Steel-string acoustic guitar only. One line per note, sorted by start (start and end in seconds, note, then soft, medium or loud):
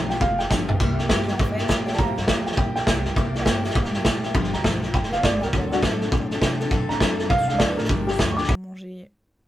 0.00 0.10 G2 medium
0.00 0.10 D3 medium
0.00 0.10 F3 medium
0.00 0.10 B3 medium
0.09 0.19 F3 soft
0.09 0.20 B3 soft
0.09 0.21 F4 medium
0.09 0.21 G4 medium
0.20 0.39 F3 medium
0.20 0.39 B3 medium
0.20 0.38 F4 medium
0.20 0.37 G4 medium
0.38 0.50 F3 soft
0.38 0.50 B3 soft
0.38 0.50 F4 medium
0.38 0.50 G4 medium
0.50 0.69 G2 medium
0.50 0.69 D3 medium
0.50 0.69 F3 medium
0.50 0.68 B3 loud
0.50 0.67 F4 medium
0.50 0.66 G4 medium
0.67 0.80 F3 soft
0.67 0.81 B3 soft
0.67 0.80 F4 medium
0.67 0.80 G4 soft
0.80 0.99 C3 loud
0.80 0.99 G3 medium
0.80 0.99 A#3 loud
0.80 0.98 E4 loud
0.80 0.97 G4 loud
0.99 1.09 A#3 soft
0.99 1.09 E4 medium
0.99 1.10 G4 medium
1.09 1.28 C3 medium
1.09 1.28 G3 loud
1.09 1.28 A#3 medium
1.09 1.27 E4 loud
1.09 1.26 G4 loud
1.27 1.38 A#3 medium
1.27 1.40 E4 medium
1.27 1.39 G4 medium
1.39 1.57 G3 medium
1.39 1.58 A#3 medium
1.39 1.58 E4 medium
1.39 1.57 G4 medium
1.58 1.68 A#3 medium
1.58 1.68 E4 medium
1.58 1.68 G4 medium
1.68 1.87 C3 medium
1.68 1.87 G3 medium
1.68 1.87 A#3 loud
1.68 1.87 E4 loud
1.68 1.85 G4 loud
1.86 1.98 A#3 medium
1.86 1.98 E4 medium
1.86 1.98 G4 medium
1.97 2.16 C3 medium
1.97 2.16 G3 medium
1.97 2.17 A#3 medium
1.97 2.16 E4 medium
1.97 2.15 G4 medium
2.16 2.28 A#3 soft
2.16 2.28 E4 soft
2.16 2.28 G4 medium
2.28 2.46 C3 medium
2.28 2.47 G3 medium
2.28 2.47 A#3 medium
2.28 2.47 E4 medium
2.28 2.45 G4 medium
2.46 2.57 A#3 soft
2.46 2.58 E4 soft
2.46 2.58 G4 medium
2.57 2.76 G3 medium
2.57 2.76 A#3 medium
2.57 2.76 E4 medium
2.57 2.75 G4 medium
2.76 2.87 A#3 soft
2.76 2.88 E4 soft
2.76 2.87 G4 medium
2.88 3.06 C3 medium
2.88 3.06 G3 medium
2.88 3.06 A#3 medium
2.88 3.06 E4 medium
2.88 3.04 G4 medium
3.06 3.17 A#3 soft
3.06 3.17 E4 soft
3.06 3.17 G4 medium
3.17 3.35 C3 loud
3.17 3.35 G3 loud
3.17 3.36 A#3 loud
3.17 3.35 E4 loud
3.17 3.33 G4 loud
3.34 3.45 A#3 soft
3.34 3.46 E4 medium
3.34 3.46 G4 medium
3.45 3.64 C3 loud
3.45 3.64 G3 loud
3.45 3.65 A#3 medium
3.45 3.64 E4 loud
3.45 3.62 G4 loud
3.63 3.74 A#3 soft
3.63 3.75 E4 medium
3.63 3.75 G4 medium
3.75 3.93 G3 medium
3.75 3.94 A#3 medium
3.75 3.93 E4 medium
3.75 3.92 G4 medium
3.93 4.05 A#3 soft
3.93 4.05 E4 medium
3.93 4.05 G4 medium
4.04 4.23 C3 medium
4.04 4.23 G3 medium
4.04 4.24 A#3 loud
4.04 4.23 E4 loud
4.04 4.21 G4 loud
4.22 4.34 A#3 soft
4.22 4.35 E4 medium
4.22 4.34 G4 medium
4.34 4.53 G2 medium
4.34 4.53 D3 loud
4.34 4.53 F3 loud
4.34 4.53 B3 loud
4.34 4.52 F4 medium
4.34 4.51 G4 loud
4.52 4.64 F3 soft
4.52 4.64 B3 soft
4.52 4.64 F4 soft
4.52 4.64 G4 medium
4.64 4.83 G2 medium
4.64 4.83 D3 medium
4.64 4.83 F3 medium
4.64 4.82 B3 medium
4.64 4.81 F4 medium
4.64 4.80 G4 medium
4.82 4.93 F3 medium
4.82 4.94 B3 soft
4.82 4.94 F4 medium
4.82 4.94 G4 medium
4.94 5.12 F3 medium
4.94 5.13 B3 medium
4.94 5.11 F4 medium
4.94 5.10 G4 medium
5.12 5.23 F3 soft
5.12 5.23 B3 soft
5.12 5.23 F4 soft
5.12 5.23 G4 medium
5.23 5.42 G2 medium
5.23 5.42 D3 medium
5.23 5.42 F3 medium
5.23 5.41 B3 medium
5.23 5.41 F4 medium
5.23 5.40 G4 medium
5.41 5.53 F3 soft
5.41 5.54 B3 soft
5.41 5.53 F4 medium
5.41 5.53 G4 medium
5.53 5.71 D3 medium
5.53 5.72 F#3 medium
5.53 5.72 C4 medium
5.53 5.71 D4 medium
5.53 5.70 A4 medium
5.71 5.82 C4 soft
5.71 5.83 D4 soft
5.71 5.83 A4 medium
5.83 6.01 D3 medium
5.83 6.01 F#3 medium
5.83 6.01 C4 medium
5.83 6.01 D4 medium
5.83 6.00 A4 medium
6.01 6.12 C4 medium
6.01 6.12 D4 medium
6.01 6.12 A4 medium
6.12 6.30 F#3 medium
6.12 6.31 C4 medium
6.12 6.31 D4 medium
6.12 6.30 A4 medium
6.31 6.41 C4 soft
6.31 6.41 D4 medium
6.31 6.42 A4 medium
6.41 6.60 D3 medium
6.41 6.60 F#3 medium
6.41 6.60 C4 loud
6.41 6.60 D4 loud
6.41 6.59 A4 loud
6.60 6.71 C4 medium
6.60 6.71 D4 medium
6.60 6.71 A4 medium
6.71 6.90 D3 medium
6.71 6.90 F#3 medium
6.71 6.90 C4 medium
6.71 6.89 D4 medium
6.71 6.88 A4 loud
6.89 7.00 C4 soft
6.89 7.01 D4 medium
6.89 7.01 A4 medium
7.01 7.19 D3 medium
7.01 7.19 F#3 medium
7.01 7.19 C4 medium
7.01 7.19 D4 medium
7.01 7.17 A4 medium
7.18 7.29 C4 soft
7.18 7.30 D4 medium
7.18 7.30 A4 medium
7.29 7.48 F#3 medium
7.29 7.49 C4 medium
7.29 7.49 D4 medium
7.29 7.47 A4 medium
7.48 7.59 C4 soft
7.48 7.59 D4 medium
7.48 7.60 A4 medium
7.59 7.78 D3 medium
7.59 7.78 F#3 medium
7.59 7.78 C4 medium
7.59 7.78 D4 loud
7.59 7.76 A4 medium
7.77 7.90 C4 soft
7.77 7.90 D4 medium
7.77 7.89 A4 medium
7.89 8.08 G2 medium
7.89 8.08 D3 medium
7.89 8.08 F3 medium
7.89 8.08 B3 medium
7.89 8.07 D4 medium
7.89 8.06 G4 loud
8.07 8.18 F3 soft
8.07 8.18 B3 soft
8.07 8.18 D4 soft
8.07 8.19 G4 medium
8.18 8.37 G2 medium
8.18 8.37 D3 medium
8.18 8.37 F3 medium
8.18 8.37 B3 medium
8.18 8.36 D4 medium
8.18 8.35 G4 medium
8.36 8.47 F3 soft
8.36 8.48 B3 medium
8.36 8.48 D4 medium
8.36 8.48 G4 medium
8.48 8.55 F3 medium
8.48 8.55 B3 medium
8.48 8.55 D4 medium
8.48 8.55 G4 medium